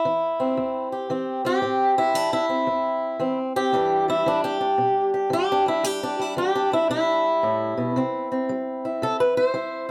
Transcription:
steel-string acoustic guitar
Already playing: E4
0.05 E3
0.40 C4
0.57 E2
0.92 G4
1.10 E3 C4
1.45 C4 G4
1.62 A2 C4
1.98 E4
2.14 E3 D4
2.33 E4
2.49 C4
2.67 E2
3.20 E3 C4
3.56 C4 G4
3.72 E2 E3 G3 D4
4.08 G3 E4
4.26 E3 D4
4.44 G4
4.61 D4
4.78 B2
5.14 G4
5.30 E3 G4
5.52 D4
5.66 G3 E4
5.84 E2 G4
6.03 D4
6.19 G3 E4
6.37 E3 G4
6.55 D4
6.72 G3 E4
6.89 B2 E4
7.43 A2
7.77 B2
7.96 C3 C4
8.32 C4
8.49 G3
8.85 E4
9.02 C3 A4
9.20 B4
9.37 E4 C5
9.54 G3 E4

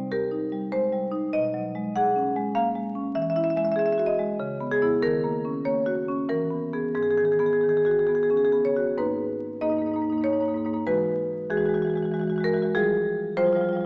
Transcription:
marimba
Already playing: C3 G3
0.11 G4 A#4
0.32 D#4
0.52 G3
0.72 G#3 C5
0.92 G3
1.12 D#4
1.33 B2 D#5
1.54 F#3
1.75 G#3
1.96 G#4 F#5
2.16 C#4
2.36 G#3
2.55 A#3 F5
2.75 G#3
2.95 C#4
3.15 E3 E5
3.22 E5
3.30 E5
3.36 E4 E5
3.44 E5
3.50 E5
3.56 G#3 E5
3.65 E5
3.72 E5
3.76 G#4 E5
3.86 E5
3.92 E5
3.98 F#4 E5
4.06 D#5
4.19 G#3
4.40 C#3
4.61 B3
4.71 G#4
4.82 B3 E4
5.02 D#3 A#4
5.24 A#3
5.45 C#4
5.65 A#3 C#5
5.86 F#4
6.08 C#4
6.29 E3 A#4
6.50 B3
6.73 B3 G#4
6.95 G#2 G#4
7.03 G#4
7.10 G#4
7.18 D#3 G#4
7.25 G#4
7.32 G#4
7.39 B3 G#4
7.46 G#4
7.53 G#4
7.61 D#3 G#4
7.69 G#4
7.77 G#4
7.85 F#4 G#4
7.91 G#4
7.99 G#4
8.07 B3 G#4
8.15 G#4
8.23 G#4
8.30 C#4 G#4
8.37 G#4
8.45 G#4
8.52 B3 G#4
8.65 C#5
8.76 F#4
8.98 G#2 A#3 D#4 B4
9.61 G#2 A#3 D#4 D#5
9.70 G#2 A#3 D#4
9.77 A#3 D#4
9.82 G#2
9.86 A#3 D#4
9.92 G#2 D#4
9.96 A#3
10.01 G#2 A#3 D#4
10.10 G#2 A#3 D#4
10.18 A#3 D#4
10.22 G#2 D#4 C#5
10.30 G#2 A#3 D#4
10.40 G#2 A#3 D#4
10.48 A#3 D#4
10.54 G#2 A#3 D#4
10.65 G#2 A#3 D#4
10.73 G#2 A#3 D#4
10.86 E3 G#3 F#4 B4
11.50 E3 G#3 F#4 G#4
11.57 E3 G#3 F#4
11.66 E3 G#3 F#4
11.74 E3 G#3 F#4
11.82 E3 F#4
11.87 G#3 F#4
11.94 E3 G#3 F#4
12.02 E3 G#3 F#4
12.12 E3 G#3 F#4
12.20 E3 G#3 F#4
12.28 E3 F#4
12.32 E3 G#3
12.38 G#3 F#4
12.44 E3 G#3 F#4 A#4
12.53 E3 G#3 F#4
12.62 E3 G#3 F#4
12.75 F3 G3 F4 G#4
13.37 F3 G3 F4 C5
13.44 F3 G3 F4
13.53 F3 G3 F4
13.61 G3 F4
13.65 F3 F4
13.73 F3 G3
13.77 G3 F4

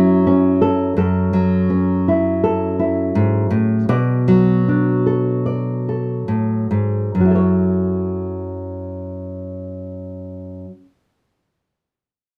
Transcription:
nylon-string guitar
Already playing: F#2 F#3 C#4 E4 A4
0.27 C#4
0.61 A4
0.97 F#2 A4
1.33 F#3
1.70 C#4
2.08 E4
2.44 A4
2.79 E4
3.15 G#2
3.50 A2
3.89 B2 D5
4.28 F#3
4.68 D4
5.06 A4
5.46 D5
5.89 A4
6.28 A2
6.71 G#2
7.15 F#2
7.20 F#3
7.25 E4
7.31 A4
7.35 C#5

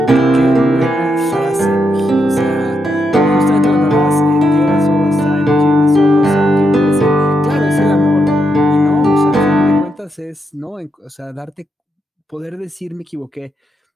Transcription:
steel-string acoustic guitar
0.08 C3 E3 A#3 C4 E4
0.55 A#3
0.81 E3
1.32 G4
1.59 G2
2.09 C4
2.37 E3
2.85 E4
3.13 G2 D3 B3 D4 F4
3.63 B3
3.91 D3
4.41 E4
4.68 G2
5.18 D4
5.47 D3
5.95 G4
6.23 G2 D4
6.74 B3
7.00 D3
7.50 E4
7.78 G2
8.27 D4
8.55 D3
9.04 G4
9.33 G2 D3 B3 D4 E4

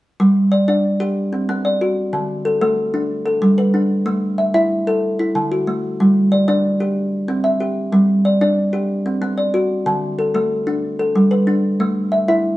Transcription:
kalimba
0.20 G3
0.52 D5
0.68 D4 D5
1.00 G4
1.33 C4
1.49 B3
1.65 D5
1.81 F#4
2.13 D3
2.45 A4
2.61 A3 A4
2.94 D4
3.26 A4
3.42 G3
3.58 B4
3.74 D4
4.06 A3
4.38 E5
4.54 E4 E5
4.87 A4
5.19 E4
5.35 D3
5.52 F#4
5.67 A3
6.00 G3
6.32 D5
6.48 D4 D5
6.80 G4
7.28 C4
7.44 E5
7.60 G4
7.93 G3
8.25 D5
8.41 D4 D5
8.73 G4
9.06 C4
9.22 B3
9.38 D5
9.54 F#4
9.86 D3
10.19 A4
10.34 A3 A4
10.67 D4
10.99 A4
11.15 G3
11.31 B4
11.47 D4
11.80 A3
12.12 E5
12.28 E4 E5

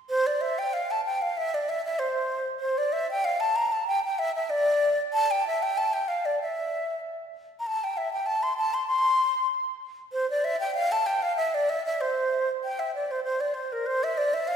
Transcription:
flute
0.10 C5
0.27 D5
0.41 E5
0.59 G5
0.73 F5
0.91 A5
1.05 G5
1.22 F5
1.37 E5
1.54 D5
1.69 E5
1.85 E5
1.99 C5
2.60 C5
2.78 D5
2.93 E5
3.11 G5
3.25 F5
3.40 A5
3.56 A#5
3.72 A5
3.87 G5
4.05 G5
4.19 E5
4.35 E5
4.50 D5
5.13 A5
5.31 G5
5.47 E5
5.62 G5
5.78 A5
5.93 G5
6.08 F5
6.25 D5
6.42 E5
7.60 A#5
7.67 A5
7.84 G5
7.97 E5
8.13 G5
8.26 A5
8.43 C6
8.57 A5
8.74 C6
8.87 C6
10.13 C5
10.30 D5
10.44 E5
10.60 G5
10.75 F5
10.92 A5
11.06 G5
11.22 F5
11.37 E5
11.54 D5
11.69 E5
11.86 E5
12.01 C5
12.64 G5
12.79 E5
12.95 D5
13.11 C5
13.24 C5
13.41 D5
13.54 C5
13.72 A#4
13.86 C5
14.04 E5
14.18 D5
14.34 E5
14.48 F5

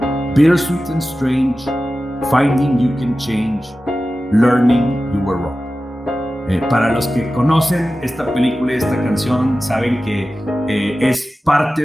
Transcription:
grand piano
0.01 C#2 C#3 C#4 G#4 C5 F5
1.66 C#4 G#4 C5 F5
2.21 C#4 G#4 C5 G#5
2.48 C#2 C#3 C#4 F#4 A#4 F#5
3.86 C#4 F#4 A#4 F5
4.41 C#4 F#4 A#4 F#5
4.68 C#2 C#3 C#4 G#4 C5 F5
6.06 C#4 G#4 C5 F5
6.61 C#4 G#4 C5 F5
6.88 C#2 C#3 D#4 F#4 A#4 F5
8.26 D#4 F#4 A#4 F5
8.81 G#1 G#2 C4 G#4 A#4 D#5
10.47 C4 G#4 A#4 D#5
11.01 C4 G#4 A#4 D#5

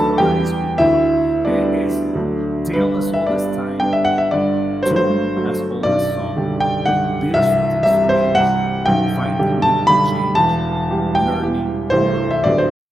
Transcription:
grand piano
Already playing: D2 F#3 A3 D4 A4 B4 A5 B5
0.18 E2 G3 B3 G4 G5
0.78 D2 E4 E5
1.45 G3 B3 D4 D5
2.15 D2 F#3 A3 D4
2.73 G1 G2 B4
3.14 E5
3.27 G3 B3 D4 D5
3.80 G3 B3 D4 G5
3.93 E5
4.05 F#5
4.18 E5
4.31 G1 G2 D5
4.83 F#3 A3 F#4 C5
4.91 B4
4.96 C5
5.36 F#3 A3 F#4
5.83 B0 B1 D5
6.37 D3 G3 G4
6.60 G5
6.86 D3 G3 G4 F#5
7.34 C1 C2 E5
7.83 C3 G3 G4 E5
8.09 C5
8.35 C3 G3 G4 F#5
8.86 B0 B1 G5
9.39 D3 G3 G4
9.62 A5
9.87 D3 G3 G4 B5
10.35 E1 E2 A5
10.90 E3 G3 G4
11.15 G5
11.43 E3 G3 G4
11.90 C1 C2 E3 A3 G4 C5
12.31 E5
12.44 D1 D2 D3 B3 G4 D5
12.58 C5

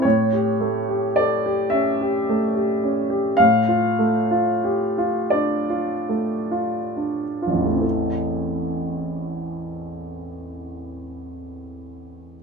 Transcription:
grand piano
0.02 A2 C#5
0.33 G4
0.60 A3
0.89 G4
1.16 A4 D5
1.46 G4
1.70 C#4 E5
2.01 G4
2.29 A3
2.55 G4
2.84 C#4
3.10 G4
3.37 A2 F5
3.68 F4
3.99 A3
4.31 F4
4.64 G4
4.98 F4
5.30 D4 D5
5.69 F4
6.09 A3
6.51 F4
6.97 D4
7.42 F4
7.47 A1
7.53 E2
7.60 E3
7.65 A3
7.72 C4
7.78 E4 A4

